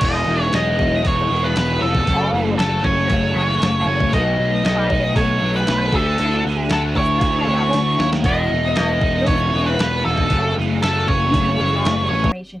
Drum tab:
CC |x---------------|----------------|----------------|----------------|
HH |o---o---o---o---|o---o---o---o---|o---o---o---o---|o---o---o---o---|
SD |----o-------o---|----o-------o---|----o-------o---|----o-------o-oo|
BD |o-----o-o------o|o-----o-o------o|o-----o-o-----o-|------o-o-------|

CC |----------------|----------------|
HH |o---o---o---o---|o---o---o---o---|
SD |----o-------o---|----o-------o---|
BD |o-----o-o------o|o-----o-o------o|